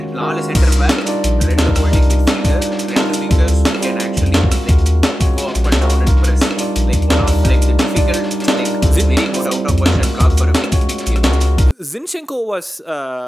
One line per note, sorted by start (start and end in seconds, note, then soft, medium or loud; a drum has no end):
0.00 0.20 D#3 medium
0.00 0.20 G#3 medium
0.00 0.21 C#4 medium
0.00 0.21 F4 medium
0.00 0.21 F#4 medium
0.00 0.22 A#4 medium
0.00 0.20 C#5 medium
0.00 closed hi-hat medium
0.00 shaker medium
0.12 closed hi-hat soft
0.20 0.53 D#3 medium
0.20 0.53 G#3 medium
0.20 0.53 C#4 medium
0.20 0.53 F4 medium
0.20 0.53 F#4 medium
0.20 0.54 A#4 loud
0.20 closed hi-hat medium
0.30 shaker soft
0.38 closed hi-hat medium
0.38 shaker medium
0.53 0.88 C2 loud
0.53 1.04 G3 medium
0.53 1.04 D4 medium
0.53 1.05 D#4 medium
0.53 1.05 F4 medium
0.53 1.06 A#4 medium
0.53 kick loud
0.53 closed hi-hat medium
0.53 crash loud
0.64 snare soft
0.72 closed hi-hat medium
0.72 shaker medium
0.89 snare loud
0.89 closed hi-hat medium
0.89 closed hi-hat loud
0.98 cross-stick medium
0.98 snare medium
1.05 1.56 G3 medium
1.05 1.56 D4 medium
1.05 1.57 D#4 medium
1.05 1.57 F4 medium
1.05 1.57 D5 medium
1.05 closed hi-hat medium
1.05 open hi-hat medium
1.05 shaker medium
1.24 1.40 A#1 medium
1.24 closed hi-hat medium
1.24 closed hi-hat loud
1.41 1.92 D#2 loud
1.41 kick medium
1.41 closed hi-hat medium
1.41 shaker medium
1.51 closed hi-hat soft
1.58 1.90 G3 medium
1.58 1.91 D4 medium
1.58 1.91 D#4 medium
1.58 1.91 F4 medium
1.58 1.91 A#4 loud
1.58 snare loud
1.58 closed hi-hat medium
1.58 closed hi-hat loud
1.68 kick loud
1.75 cross-stick medium
1.75 open hi-hat medium
1.75 shaker medium
1.91 2.26 C2 loud
1.91 2.42 G3 medium
1.91 2.42 D4 medium
1.91 2.43 D#4 medium
1.91 2.43 F4 medium
1.91 2.44 A#4 medium
1.91 kick loud
1.91 closed hi-hat medium
2.02 closed hi-hat soft
2.10 closed hi-hat medium
2.10 shaker medium
2.27 snare loud
2.27 closed hi-hat medium
2.37 snare soft
2.43 2.94 G3 medium
2.43 2.94 D4 medium
2.43 2.94 D#4 medium
2.43 2.95 F4 medium
2.43 2.95 D5 medium
2.43 kick loud
2.43 closed hi-hat medium
2.43 open hi-hat medium
2.43 shaker medium
2.62 closed hi-hat loud
2.71 snare medium
2.79 closed hi-hat medium
2.79 shaker medium
2.88 snare medium
2.88 closed hi-hat soft
2.96 3.28 G3 medium
2.96 3.29 D4 medium
2.96 3.29 D#4 medium
2.96 3.29 F4 medium
2.96 3.29 A#4 loud
2.96 snare loud
2.96 closed hi-hat medium
2.96 closed hi-hat loud
3.05 closed hi-hat soft
3.13 closed hi-hat medium
3.13 open hi-hat medium
3.13 shaker medium
3.29 3.64 D2 loud
3.29 3.80 G3 medium
3.29 3.80 C4 medium
3.29 3.81 E4 medium
3.29 3.81 F4 medium
3.29 3.81 A4 medium
3.29 kick loud
3.29 closed hi-hat medium
3.39 snare soft
3.48 closed hi-hat medium
3.48 shaker medium
3.65 snare loud
3.65 closed hi-hat medium
3.74 cross-stick medium
3.74 snare medium
3.81 4.31 G3 medium
3.81 4.32 C4 medium
3.81 4.32 E4 medium
3.81 4.33 F4 medium
3.81 4.33 C5 medium
3.81 closed hi-hat medium
3.81 open hi-hat medium
3.81 shaker medium
4.00 closed hi-hat loud
4.00 closed hi-hat medium
4.17 4.50 F2 medium
4.17 kick medium
4.17 closed hi-hat medium
4.17 shaker medium
4.26 closed hi-hat soft
4.33 4.66 G#3 loud
4.33 4.67 C#4 medium
4.33 4.67 F4 medium
4.33 4.67 F#4 medium
4.33 4.67 A#4 loud
4.33 snare loud
4.33 closed hi-hat medium
4.43 kick loud
4.52 cross-stick soft
4.52 open hi-hat medium
4.52 shaker medium
4.67 5.02 D#2 loud
4.67 5.18 G#3 medium
4.67 5.18 C#4 medium
4.67 5.19 F4 medium
4.67 5.19 F#4 medium
4.67 5.19 A#4 medium
4.67 kick loud
4.67 closed hi-hat loud
4.67 closed hi-hat medium
4.78 closed hi-hat soft
4.86 closed hi-hat medium
4.86 shaker medium
5.03 snare loud
5.03 closed hi-hat medium
5.12 snare soft
5.19 5.69 G#3 medium
5.19 5.70 C#4 medium
5.19 5.70 F4 medium
5.19 5.71 F#4 medium
5.19 5.71 C#5 medium
5.19 kick loud
5.19 closed hi-hat medium
5.19 open hi-hat medium
5.19 shaker medium
5.38 closed hi-hat medium
5.47 snare medium
5.55 5.74 A#1 medium
5.55 closed hi-hat medium
5.55 shaker medium
5.64 snare medium
5.64 closed hi-hat soft
5.72 6.05 C#2 medium
5.72 snare loud
5.72 closed hi-hat medium
5.80 6.04 G#3 medium
5.80 6.05 C#4 medium
5.80 6.05 F4 medium
5.80 6.05 F#4 medium
5.80 6.05 A#4 loud
5.80 closed hi-hat soft
5.80 shaker soft
5.90 closed hi-hat medium
5.90 open hi-hat medium
5.90 shaker medium
6.05 6.40 C2 loud
6.05 6.56 G3 medium
6.05 6.56 D4 medium
6.05 6.56 D#4 medium
6.05 6.57 F4 medium
6.05 6.57 A#4 medium
6.05 kick loud
6.05 closed hi-hat medium
6.16 snare soft
6.24 closed hi-hat medium
6.24 shaker medium
6.41 snare loud
6.41 closed hi-hat medium
6.50 cross-stick medium
6.50 snare medium
6.57 7.07 G3 medium
6.57 7.08 D4 medium
6.57 7.08 D#4 medium
6.57 7.09 F4 medium
6.57 7.09 D5 medium
6.57 closed hi-hat medium
6.57 open hi-hat medium
6.57 shaker medium
6.76 6.91 A#1 medium
6.76 closed hi-hat medium
6.93 7.43 D#2 loud
6.93 kick medium
6.93 closed hi-hat medium
6.93 shaker medium
7.02 closed hi-hat soft
7.09 7.42 G3 medium
7.09 7.43 D4 medium
7.09 7.43 D#4 medium
7.09 7.43 F4 medium
7.09 7.43 A#4 loud
7.09 snare loud
7.09 closed hi-hat medium
7.19 kick loud
7.27 cross-stick soft
7.27 open hi-hat medium
7.27 shaker medium
7.43 7.78 C2 loud
7.43 7.93 G3 medium
7.43 7.94 D4 medium
7.43 7.94 D#4 medium
7.43 7.95 F4 medium
7.43 7.95 A#4 medium
7.43 kick loud
7.43 closed hi-hat medium
7.53 closed hi-hat soft
7.62 closed hi-hat medium
7.62 shaker medium
7.79 snare loud
7.79 closed hi-hat medium
7.89 snare soft
7.95 8.45 G3 medium
7.95 8.46 D4 medium
7.95 8.46 D#4 medium
7.95 8.47 F4 medium
7.95 8.47 D5 medium
7.95 kick loud
7.95 closed hi-hat medium
7.95 open hi-hat medium
7.95 shaker medium
8.14 closed hi-hat loud
8.14 closed hi-hat medium
8.23 snare medium
8.31 closed hi-hat medium
8.31 shaker medium
8.40 snare medium
8.40 closed hi-hat soft
8.47 8.80 G3 medium
8.47 8.80 D4 medium
8.47 8.81 D#4 medium
8.47 8.81 F4 medium
8.47 8.81 A#4 loud
8.47 snare loud
8.47 closed hi-hat medium
8.57 closed hi-hat soft
8.65 closed hi-hat medium
8.65 open hi-hat medium
8.65 shaker medium
8.81 9.16 D2 loud
8.81 9.31 G3 medium
8.81 9.32 C4 medium
8.81 9.32 E4 medium
8.81 9.33 F4 medium
8.81 9.33 A4 medium
8.81 kick loud
8.81 closed hi-hat loud
8.92 snare soft
8.99 closed hi-hat medium
8.99 shaker medium
9.17 snare loud
9.17 closed hi-hat medium
9.26 cross-stick medium
9.26 snare medium
9.32 9.83 G3 medium
9.32 9.84 C4 medium
9.32 9.84 E4 medium
9.32 9.84 F4 medium
9.32 9.85 C5 medium
9.32 closed hi-hat medium
9.32 open hi-hat medium
9.32 shaker medium
9.51 closed hi-hat loud
9.51 closed hi-hat medium
9.68 10.02 F2 medium
9.68 kick medium
9.68 closed hi-hat medium
9.68 shaker medium
9.78 closed hi-hat soft
9.85 10.18 G#3 loud
9.85 10.18 C#4 medium
9.85 10.19 F4 medium
9.85 10.19 F#4 medium
9.85 10.19 A#4 loud
9.85 snare loud
9.85 closed hi-hat loud
9.85 closed hi-hat medium
9.95 kick medium
10.03 cross-stick soft
10.03 open hi-hat medium
10.03 shaker medium
10.19 10.54 D#2 loud
10.19 10.69 G#3 medium
10.19 10.70 C#4 medium
10.19 10.70 F4 medium
10.19 10.71 F#4 medium
10.19 10.71 A#4 medium
10.19 kick loud
10.19 closed hi-hat medium
10.30 closed hi-hat soft
10.37 closed hi-hat medium
10.37 shaker medium
10.54 snare loud
10.54 closed hi-hat medium
10.54 closed hi-hat loud
10.64 cross-stick medium
10.64 snare soft
10.64 shaker soft
10.70 11.21 G#3 medium
10.70 11.21 C#4 medium
10.70 11.22 F4 medium
10.70 11.22 F#4 medium
10.70 11.23 C#5 medium
10.70 kick loud
10.70 closed hi-hat medium
10.70 open hi-hat medium
10.70 shaker medium
10.81 closed hi-hat soft
10.89 closed hi-hat medium
10.89 closed hi-hat loud
10.98 snare soft
10.98 closed hi-hat soft
10.98 shaker soft
11.06 11.25 A#1 medium
11.06 closed hi-hat medium
11.06 shaker medium
11.16 cross-stick soft
11.16 closed hi-hat soft
11.23 11.57 C#2 medium
11.23 11.56 G#3 medium
11.23 11.56 C#4 medium
11.23 11.56 F4 medium
11.23 11.57 F#4 medium
11.23 11.57 A#4 loud
11.23 snare medium
11.23 snare loud
11.23 closed hi-hat medium
11.33 snare soft
11.33 shaker soft
11.40 closed hi-hat medium
11.40 open hi-hat medium
11.40 shaker medium
11.56 11.71 C2 loud
11.56 11.71 G3 medium
11.56 11.71 D4 medium
11.56 11.71 D#4 medium
11.56 11.71 F4 medium
11.56 11.71 A#4 medium
11.56 kick loud
11.56 closed hi-hat medium
11.68 snare soft